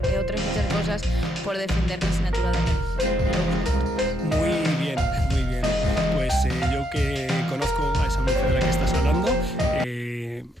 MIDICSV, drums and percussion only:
0, 0, Header, 1, 2, 480
1, 0, Start_track
1, 0, Key_signature, -4, "minor"
1, 0, Tempo, 659341
1, 31, Time_signature, 4, 2, 24, 8
1, 7163, End_track
2, 0, Start_track
2, 0, Title_t, "Drums"
2, 28, Note_on_c, 9, 36, 100
2, 30, Note_on_c, 9, 42, 85
2, 101, Note_off_c, 9, 36, 0
2, 103, Note_off_c, 9, 42, 0
2, 270, Note_on_c, 9, 46, 81
2, 275, Note_on_c, 9, 38, 45
2, 342, Note_off_c, 9, 46, 0
2, 347, Note_off_c, 9, 38, 0
2, 410, Note_on_c, 9, 36, 96
2, 483, Note_off_c, 9, 36, 0
2, 509, Note_on_c, 9, 42, 88
2, 511, Note_on_c, 9, 54, 65
2, 515, Note_on_c, 9, 38, 122
2, 582, Note_off_c, 9, 42, 0
2, 584, Note_off_c, 9, 54, 0
2, 587, Note_off_c, 9, 38, 0
2, 748, Note_on_c, 9, 42, 65
2, 821, Note_off_c, 9, 42, 0
2, 895, Note_on_c, 9, 38, 54
2, 968, Note_off_c, 9, 38, 0
2, 990, Note_on_c, 9, 42, 85
2, 1063, Note_off_c, 9, 42, 0
2, 1227, Note_on_c, 9, 42, 70
2, 1232, Note_on_c, 9, 38, 97
2, 1300, Note_off_c, 9, 42, 0
2, 1305, Note_off_c, 9, 38, 0
2, 1369, Note_on_c, 9, 42, 45
2, 1442, Note_off_c, 9, 42, 0
2, 1464, Note_on_c, 9, 42, 78
2, 1466, Note_on_c, 9, 54, 63
2, 1469, Note_on_c, 9, 38, 114
2, 1537, Note_off_c, 9, 42, 0
2, 1539, Note_off_c, 9, 54, 0
2, 1542, Note_off_c, 9, 38, 0
2, 1707, Note_on_c, 9, 42, 70
2, 1780, Note_off_c, 9, 42, 0
2, 1845, Note_on_c, 9, 42, 70
2, 1850, Note_on_c, 9, 38, 101
2, 1918, Note_off_c, 9, 42, 0
2, 1923, Note_off_c, 9, 38, 0
2, 1937, Note_on_c, 9, 54, 55
2, 1944, Note_on_c, 9, 42, 84
2, 1945, Note_on_c, 9, 36, 104
2, 2010, Note_off_c, 9, 54, 0
2, 2017, Note_off_c, 9, 36, 0
2, 2017, Note_off_c, 9, 42, 0
2, 2085, Note_on_c, 9, 54, 24
2, 2157, Note_off_c, 9, 54, 0
2, 2183, Note_on_c, 9, 42, 68
2, 2188, Note_on_c, 9, 54, 92
2, 2256, Note_off_c, 9, 42, 0
2, 2261, Note_off_c, 9, 54, 0
2, 2323, Note_on_c, 9, 54, 41
2, 2326, Note_on_c, 9, 36, 91
2, 2396, Note_off_c, 9, 54, 0
2, 2399, Note_off_c, 9, 36, 0
2, 2423, Note_on_c, 9, 42, 88
2, 2428, Note_on_c, 9, 38, 121
2, 2429, Note_on_c, 9, 54, 50
2, 2496, Note_off_c, 9, 42, 0
2, 2501, Note_off_c, 9, 38, 0
2, 2502, Note_off_c, 9, 54, 0
2, 2566, Note_on_c, 9, 54, 26
2, 2569, Note_on_c, 9, 38, 52
2, 2639, Note_off_c, 9, 54, 0
2, 2641, Note_off_c, 9, 38, 0
2, 2662, Note_on_c, 9, 42, 61
2, 2664, Note_on_c, 9, 54, 97
2, 2735, Note_off_c, 9, 42, 0
2, 2737, Note_off_c, 9, 54, 0
2, 2809, Note_on_c, 9, 54, 39
2, 2882, Note_off_c, 9, 54, 0
2, 2903, Note_on_c, 9, 42, 88
2, 2908, Note_on_c, 9, 54, 50
2, 2976, Note_off_c, 9, 42, 0
2, 2981, Note_off_c, 9, 54, 0
2, 3048, Note_on_c, 9, 54, 27
2, 3121, Note_off_c, 9, 54, 0
2, 3144, Note_on_c, 9, 42, 67
2, 3145, Note_on_c, 9, 36, 83
2, 3145, Note_on_c, 9, 54, 85
2, 3217, Note_off_c, 9, 42, 0
2, 3217, Note_off_c, 9, 54, 0
2, 3218, Note_off_c, 9, 36, 0
2, 3291, Note_on_c, 9, 54, 39
2, 3292, Note_on_c, 9, 38, 49
2, 3364, Note_off_c, 9, 54, 0
2, 3365, Note_off_c, 9, 38, 0
2, 3384, Note_on_c, 9, 42, 83
2, 3389, Note_on_c, 9, 38, 113
2, 3396, Note_on_c, 9, 54, 45
2, 3457, Note_off_c, 9, 42, 0
2, 3462, Note_off_c, 9, 38, 0
2, 3468, Note_off_c, 9, 54, 0
2, 3528, Note_on_c, 9, 54, 24
2, 3601, Note_off_c, 9, 54, 0
2, 3624, Note_on_c, 9, 54, 77
2, 3625, Note_on_c, 9, 36, 93
2, 3625, Note_on_c, 9, 42, 70
2, 3697, Note_off_c, 9, 42, 0
2, 3697, Note_off_c, 9, 54, 0
2, 3698, Note_off_c, 9, 36, 0
2, 3767, Note_on_c, 9, 36, 92
2, 3781, Note_on_c, 9, 54, 40
2, 3840, Note_off_c, 9, 36, 0
2, 3854, Note_off_c, 9, 54, 0
2, 3862, Note_on_c, 9, 42, 82
2, 3864, Note_on_c, 9, 36, 107
2, 3874, Note_on_c, 9, 54, 56
2, 3935, Note_off_c, 9, 42, 0
2, 3937, Note_off_c, 9, 36, 0
2, 3946, Note_off_c, 9, 54, 0
2, 4016, Note_on_c, 9, 54, 27
2, 4089, Note_off_c, 9, 54, 0
2, 4104, Note_on_c, 9, 46, 79
2, 4107, Note_on_c, 9, 54, 91
2, 4109, Note_on_c, 9, 38, 44
2, 4177, Note_off_c, 9, 46, 0
2, 4180, Note_off_c, 9, 54, 0
2, 4182, Note_off_c, 9, 38, 0
2, 4247, Note_on_c, 9, 36, 91
2, 4252, Note_on_c, 9, 54, 42
2, 4320, Note_off_c, 9, 36, 0
2, 4325, Note_off_c, 9, 54, 0
2, 4345, Note_on_c, 9, 42, 91
2, 4350, Note_on_c, 9, 38, 126
2, 4350, Note_on_c, 9, 54, 51
2, 4418, Note_off_c, 9, 42, 0
2, 4422, Note_off_c, 9, 54, 0
2, 4423, Note_off_c, 9, 38, 0
2, 4498, Note_on_c, 9, 54, 26
2, 4570, Note_off_c, 9, 54, 0
2, 4584, Note_on_c, 9, 42, 61
2, 4590, Note_on_c, 9, 54, 88
2, 4657, Note_off_c, 9, 42, 0
2, 4662, Note_off_c, 9, 54, 0
2, 4734, Note_on_c, 9, 38, 56
2, 4734, Note_on_c, 9, 54, 46
2, 4806, Note_off_c, 9, 38, 0
2, 4806, Note_off_c, 9, 54, 0
2, 4826, Note_on_c, 9, 36, 114
2, 4826, Note_on_c, 9, 42, 92
2, 4826, Note_on_c, 9, 54, 51
2, 4898, Note_off_c, 9, 42, 0
2, 4899, Note_off_c, 9, 36, 0
2, 4899, Note_off_c, 9, 54, 0
2, 4975, Note_on_c, 9, 54, 24
2, 5048, Note_off_c, 9, 54, 0
2, 5067, Note_on_c, 9, 36, 87
2, 5068, Note_on_c, 9, 42, 60
2, 5068, Note_on_c, 9, 54, 86
2, 5140, Note_off_c, 9, 36, 0
2, 5141, Note_off_c, 9, 42, 0
2, 5141, Note_off_c, 9, 54, 0
2, 5210, Note_on_c, 9, 42, 49
2, 5212, Note_on_c, 9, 54, 39
2, 5283, Note_off_c, 9, 42, 0
2, 5285, Note_off_c, 9, 54, 0
2, 5306, Note_on_c, 9, 42, 83
2, 5311, Note_on_c, 9, 38, 109
2, 5315, Note_on_c, 9, 54, 57
2, 5378, Note_off_c, 9, 42, 0
2, 5383, Note_off_c, 9, 38, 0
2, 5388, Note_off_c, 9, 54, 0
2, 5457, Note_on_c, 9, 54, 25
2, 5530, Note_off_c, 9, 54, 0
2, 5546, Note_on_c, 9, 42, 71
2, 5546, Note_on_c, 9, 54, 100
2, 5619, Note_off_c, 9, 42, 0
2, 5619, Note_off_c, 9, 54, 0
2, 5688, Note_on_c, 9, 54, 35
2, 5761, Note_off_c, 9, 54, 0
2, 5785, Note_on_c, 9, 42, 88
2, 5786, Note_on_c, 9, 36, 107
2, 5792, Note_on_c, 9, 54, 56
2, 5858, Note_off_c, 9, 42, 0
2, 5859, Note_off_c, 9, 36, 0
2, 5865, Note_off_c, 9, 54, 0
2, 5932, Note_on_c, 9, 54, 27
2, 6005, Note_off_c, 9, 54, 0
2, 6026, Note_on_c, 9, 42, 74
2, 6035, Note_on_c, 9, 54, 93
2, 6099, Note_off_c, 9, 42, 0
2, 6108, Note_off_c, 9, 54, 0
2, 6169, Note_on_c, 9, 36, 97
2, 6171, Note_on_c, 9, 54, 42
2, 6242, Note_off_c, 9, 36, 0
2, 6244, Note_off_c, 9, 54, 0
2, 6267, Note_on_c, 9, 42, 98
2, 6270, Note_on_c, 9, 54, 55
2, 6272, Note_on_c, 9, 38, 127
2, 6340, Note_off_c, 9, 42, 0
2, 6342, Note_off_c, 9, 54, 0
2, 6345, Note_off_c, 9, 38, 0
2, 6408, Note_on_c, 9, 54, 30
2, 6415, Note_on_c, 9, 38, 52
2, 6481, Note_off_c, 9, 54, 0
2, 6487, Note_off_c, 9, 38, 0
2, 6509, Note_on_c, 9, 42, 64
2, 6514, Note_on_c, 9, 54, 97
2, 6582, Note_off_c, 9, 42, 0
2, 6587, Note_off_c, 9, 54, 0
2, 6655, Note_on_c, 9, 54, 39
2, 6728, Note_off_c, 9, 54, 0
2, 6746, Note_on_c, 9, 42, 92
2, 6755, Note_on_c, 9, 54, 53
2, 6819, Note_off_c, 9, 42, 0
2, 6828, Note_off_c, 9, 54, 0
2, 6894, Note_on_c, 9, 54, 28
2, 6967, Note_off_c, 9, 54, 0
2, 6986, Note_on_c, 9, 42, 65
2, 6987, Note_on_c, 9, 36, 86
2, 6988, Note_on_c, 9, 54, 89
2, 7058, Note_off_c, 9, 42, 0
2, 7060, Note_off_c, 9, 36, 0
2, 7061, Note_off_c, 9, 54, 0
2, 7130, Note_on_c, 9, 54, 36
2, 7135, Note_on_c, 9, 38, 48
2, 7163, Note_off_c, 9, 38, 0
2, 7163, Note_off_c, 9, 54, 0
2, 7163, End_track
0, 0, End_of_file